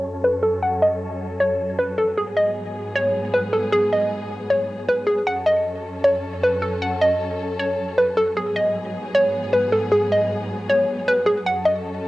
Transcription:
Already playing: F#2 F#3 C#4 A4 C#5
0.24 B4
0.43 A4
0.63 F#5
0.82 D#5
1.40 C#5
1.79 B4
1.98 A4
2.17 G#2 B3 G#4
2.37 D#5
2.95 C#5
3.34 B4
3.53 A4
3.72 G#4
3.93 D#5
4.50 C#5
4.89 B4
5.07 G#4
5.27 F#2 F#3 C#4 A4 F#5
5.46 D#5
6.04 C#5
6.43 B4
6.62 A4
6.82 F#5
7.01 D#5
7.59 C#5
7.98 B4
8.17 A4
8.37 G#2 B3 G#4
8.56 D#5
9.15 C#5
9.53 B4
9.72 A4
9.92 G#4
10.12 D#5
10.69 C#5
11.08 B4
11.26 G#4
11.46 F#2 C#4 A4 F#5
11.65 D#5

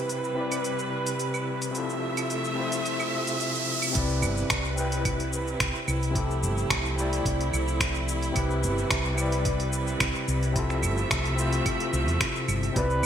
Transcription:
Already playing: C3 G3 C4 E4 G4 B4, riser
0.09 closed hi-hat, shaker
0.24 shaker
0.34 C3 C4 E4
0.39 G4 D5
0.52 closed hi-hat, claves, shaker
0.64 closed hi-hat, shaker
0.79 shaker
1.06 closed hi-hat, shaker
1.19 closed hi-hat, shaker
1.34 claves, shaker
1.62 closed hi-hat, shaker
1.71 C3 F3 A3 C4 E4 E5
1.75 F4 A4, closed hi-hat, shaker
1.90 shaker
2.17 closed hi-hat, claves, shaker
2.30 closed hi-hat, shaker
2.45 shaker
2.54 C3 C4 E4
2.59 F4 C5
2.72 closed hi-hat, shaker
2.85 closed hi-hat, shaker
3.00 claves, shaker
3.27 closed hi-hat, shaker
3.40 closed hi-hat, shaker
3.55 shaker
3.82 closed hi-hat, claves, shaker
3.91 C3 C4 E4
3.95 C2 C3 B4 D5, kick, closed hi-hat, shaker
4.10 shaker
4.22 G1, claves, shaker
4.37 shaker
4.50 C2, finger snap, kick, closed hi-hat, shaker
4.65 shaker
4.74 C3 C4 E4, shaker
4.79 B4 G5
4.92 closed hi-hat, shaker
5.05 kick, closed hi-hat, claves, shaker
5.20 closed hi-hat, shaker
5.33 shaker
5.47 shaker
5.60 C2, finger snap, kick, closed hi-hat, shaker
5.75 shaker
5.88 C2, claves, shaker
6.03 closed hi-hat, shaker
6.11 C3 F3 A3 C4 E4
6.15 G4 A4, kick, closed hi-hat, shaker
6.31 shaker
6.43 G1, shaker
6.58 shaker
6.70 C2, finger snap, kick, closed hi-hat, claves, shaker
6.86 shaker
6.94 C3 C4 E4
6.99 G4 D5, shaker
7.13 closed hi-hat, shaker
7.25 C2, kick, closed hi-hat, shaker
7.41 closed hi-hat, shaker
7.53 C2, claves, shaker
7.68 shaker
7.80 finger snap, kick, closed hi-hat, shaker
7.95 shaker
8.08 shaker
8.22 closed hi-hat, shaker
8.32 C3 G3 C4 E4 B4, kick
8.36 C2 G4 B4, closed hi-hat, claves, shaker
8.51 shaker
8.63 G1, shaker
8.78 shaker
8.91 C2, finger snap, kick, closed hi-hat, shaker
9.05 shaker
9.14 C3 C4 E4, claves, shaker
9.19 G4 D5
9.32 closed hi-hat, shaker
9.45 kick, closed hi-hat, shaker
9.60 closed hi-hat, shaker
9.73 shaker
9.87 shaker
10.00 C2, finger snap, kick, closed hi-hat, claves, shaker
10.15 shaker
10.28 C2, shaker
10.43 closed hi-hat, shaker
10.52 C3 F3 A3 C4 E4 E5, kick, closed hi-hat, shaker
10.57 F4 A4
10.70 finger snap, shaker
10.83 G1, claves, shaker
10.98 shaker
11.11 C2, finger snap, kick, closed hi-hat, shaker
11.25 closed hi-hat, shaker
11.34 C3 C4 E4, shaker
11.40 F4 C5
11.53 closed hi-hat, shaker
11.66 kick, closed hi-hat, claves, shaker
11.80 closed hi-hat, shaker
11.93 C2, shaker
12.08 E2, closed hi-hat, shaker
12.21 finger snap, kick, closed hi-hat, shaker
12.36 shaker
12.48 G1, claves, shaker
12.63 closed hi-hat, shaker
12.72 C2 C3 C4 E4 G4, kick
12.76 B4 D5, closed hi-hat, high bongo, shaker
12.90 shaker

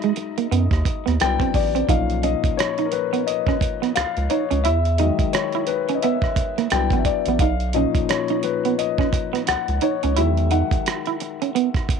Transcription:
Already playing: F#3 G#3 D#4 D#5 E5
0.02 G#3, closed hi-hat
0.16 muted clean electric guitar stroke, closed hi-hat
0.38 A#3, closed hi-hat
0.52 F#2 B3, closed hi-hat
0.71 D#2, kick, cross-stick, closed hi-hat
0.85 muted clean electric guitar stroke, kick, closed hi-hat
1.06 D#2 B3, cross-stick, closed hi-hat
1.20 C2 F#3 B3 D4 E4 G5, cross-stick, closed hi-hat
1.40 C4, kick, closed hi-hat
1.54 A1 D5, muted clean electric guitar stroke, kick, open hi-hat
1.75 C4, closed hi-hat
1.88 B1 A#2 F3 C#4 D#4 F5, kick, closed hi-hat
2.10 closed hi-hat
2.23 C#4 D#5, closed hi-hat
2.44 C#2, kick, closed hi-hat
2.57 C#5, cross-stick, closed hi-hat
2.78 D#4, closed hi-hat
2.85 A#4
2.92 B4, muted clean electric guitar stroke, closed hi-hat
3.13 B3, closed hi-hat
3.27 D#5, closed hi-hat
3.47 C#4, kick, cross-stick
3.61 muted clean electric guitar stroke, kick, closed hi-hat
3.82 B3, cross-stick, closed hi-hat
3.95 C#2 F5, muted clean electric guitar stroke, cross-stick, closed hi-hat
4.17 C#2, closed hi-hat
4.30 D#4 C#5, closed hi-hat
4.51 C#2 C#4, closed hi-hat
4.64 E2 E4 E5, closed hi-hat
4.85 closed hi-hat
4.98 D#3 F#3 G#3 D#4 D#5, closed hi-hat
5.19 C2, kick, closed hi-hat
5.33 C#5, cross-stick, closed hi-hat
5.53 E4, closed hi-hat
5.67 B4, muted clean electric guitar stroke, closed hi-hat
5.89 C#4, closed hi-hat
5.95 D#5
6.03 B3 E5, closed hi-hat
6.22 kick, cross-stick
6.36 muted clean electric guitar stroke, kick, closed hi-hat
6.58 A#3, cross-stick, closed hi-hat
6.70 C2 F#3 B3 D4 E4 G5, cross-stick, closed hi-hat
6.90 A1 B3, kick, closed hi-hat
6.99 E5
7.05 D5, muted clean electric guitar stroke, kick, closed hi-hat
7.26 A1 B3, closed hi-hat
7.39 B1 D#4 F5, kick, closed hi-hat
7.60 closed hi-hat
7.73 A#2 F3 C#4 D#4 D#5, closed hi-hat
7.95 C#2, kick, closed hi-hat
8.09 C#5, cross-stick, closed hi-hat
8.28 D#4, closed hi-hat
8.43 B4, muted clean electric guitar stroke, closed hi-hat
8.65 B3, closed hi-hat
8.79 D#5, closed hi-hat
8.98 C#4, kick, cross-stick
9.13 muted clean electric guitar stroke, kick, closed hi-hat
9.33 B3, cross-stick, closed hi-hat
9.47 C#2 F#5, muted clean electric guitar stroke, cross-stick, closed hi-hat
9.68 C#2, closed hi-hat
9.81 D#4 C#5, closed hi-hat
10.03 C#2 C#4, closed hi-hat
10.16 E2 D#3 F#3 G#3 E4 E5, closed hi-hat
10.37 closed hi-hat
10.51 D#4 F#5, closed hi-hat
10.71 C2, kick, closed hi-hat
10.86 cross-stick, closed hi-hat
11.06 E4, closed hi-hat
11.20 muted clean electric guitar stroke, closed hi-hat
11.42 C#4, closed hi-hat
11.55 B3, closed hi-hat
11.74 kick, cross-stick, closed hi-hat
11.89 muted clean electric guitar stroke, kick, closed hi-hat

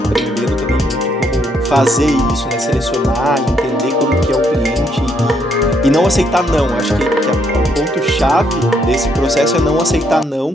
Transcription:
Already playing: G#3 D#4
0.05 G#2 G4 A#4 C5, kick, closed hi-hat
0.15 cross-stick, closed hi-hat, claves
0.26 closed hi-hat
0.37 closed hi-hat
0.47 kick, closed hi-hat
0.58 closed hi-hat
0.69 C2, claves
0.80 D#1, kick, closed hi-hat
0.90 closed hi-hat, cabasa
1.01 A#2, closed hi-hat
1.23 kick, closed hi-hat, claves
1.33 A#1, closed hi-hat, cabasa
1.40 A#3 F4, closed hi-hat
1.55 kick
1.65 closed hi-hat
1.76 A#2 D5, closed hi-hat
1.87 cross-stick, closed hi-hat
1.98 kick, closed hi-hat
2.08 closed hi-hat, claves
2.19 F1, closed hi-hat
2.30 kick, closed hi-hat
2.40 closed hi-hat
2.51 closed hi-hat, claves
2.62 closed hi-hat
2.72 C2 C3, kick, closed hi-hat
2.83 closed hi-hat
2.94 closed hi-hat
3.05 C2, kick, closed hi-hat
3.15 C4 A#4, closed hi-hat
3.26 closed hi-hat
3.37 closed hi-hat
3.47 G1 D#4, kick, closed hi-hat
3.58 cross-stick, closed hi-hat, claves
3.69 closed hi-hat
3.80 closed hi-hat
3.90 closed hi-hat
4.01 closed hi-hat
4.12 F2, closed hi-hat, claves
4.17 closed hi-hat
4.22 A#1, kick, closed hi-hat
4.33 cabasa
4.44 A#2, closed hi-hat
4.55 G#4, kick, closed hi-hat
4.60 A#3
4.65 closed hi-hat, claves
4.76 A#1, closed hi-hat, cabasa
4.87 closed hi-hat
4.97 kick, closed hi-hat
5.08 closed hi-hat
5.19 A#2 C5, closed hi-hat
5.30 kick, cross-stick, closed hi-hat
5.40 closed hi-hat
5.51 closed hi-hat, claves
5.54 claves
5.56 claves
5.59 F1, closed hi-hat, claves
5.72 kick, closed hi-hat
5.83 closed hi-hat
5.94 closed hi-hat, claves
6.05 kick, closed hi-hat
6.15 G#1 G#3, kick, closed hi-hat
6.26 closed hi-hat
6.37 D#4, closed hi-hat
6.47 G#1, closed hi-hat
6.58 kick, closed hi-hat
6.69 closed hi-hat
6.80 closed hi-hat
6.82 closed hi-hat
6.85 closed hi-hat
6.88 closed hi-hat
6.90 G#2 G4 A#4, kick, closed hi-hat
7.01 cross-stick, closed hi-hat, claves
7.06 cross-stick
7.12 cross-stick, closed hi-hat
7.17 cross-stick
7.22 closed hi-hat
7.33 kick, closed hi-hat
7.44 closed hi-hat
7.49 claves
7.55 C2, closed hi-hat
7.65 D#1, kick, closed hi-hat
7.76 closed hi-hat, cabasa
7.87 A#2, closed hi-hat
7.98 closed hi-hat
8.02 F4
8.08 kick, closed hi-hat, claves
8.19 A#1, closed hi-hat, cabasa
8.27 A#3, closed hi-hat
8.40 kick
8.51 closed hi-hat
8.62 A#2 D5, closed hi-hat
8.72 cross-stick, closed hi-hat
8.83 kick, closed hi-hat
8.94 closed hi-hat, claves
9.05 F1, closed hi-hat
9.15 kick, closed hi-hat
9.26 closed hi-hat
9.37 closed hi-hat, claves
9.48 closed hi-hat
9.58 C2 C3, kick, closed hi-hat
9.69 closed hi-hat
9.75 D#4
9.80 closed hi-hat
9.90 C2, kick, closed hi-hat
10.01 C4, closed hi-hat
10.12 closed hi-hat

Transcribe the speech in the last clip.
aprendendo também muito como fazer isso, né? Selecionar, entender como que é o cliente e, e não aceitar não. Acho que, que a, o ponto-chave desse processo é não aceitar não